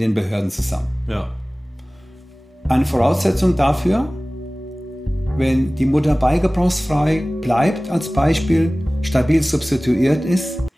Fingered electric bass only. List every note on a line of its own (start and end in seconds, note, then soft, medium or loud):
0.58 2.62 B1 medium
2.65 2.96 D2 medium
3.00 3.30 F#2 medium
3.34 5.03 B1 medium
5.06 5.28 F#1 medium
5.26 6.07 D2 medium
6.10 8.14 G#1 medium
8.17 8.48 C2 medium
8.52 8.82 F2 medium
8.86 10.55 C#2 medium
10.59 10.68 B1 medium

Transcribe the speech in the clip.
den Behörden zusammen. Ja. Eine Voraussetzung dafür, wenn die Mutter beigebrauchsfrei bleibt, als Beispiel, stabil substituiert ist,